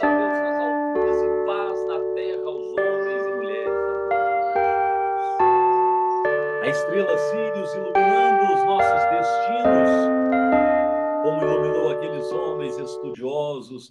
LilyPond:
\new Staff \with { instrumentName = "Handbells" } { \time 3/4 \key g \minor \tempo 4 = 68 << { d''2~ d''8 r8 | d''4. f''8 g''4 | a''4 d''8 d''4 r8 | g''4 f''4 ees''8. f''16 |
ees''4 d''4. r8 | } \\ { d'4 <fis' a'>2 | g'4 <g' bes'>4 <g' bes'>4 | fis'4 a'4 <a' d''>4 | g'4 <bes' d''>4 <c' a' c''>4 |
d'4 <fis' a'>4 <fis' a'>4 | } >> }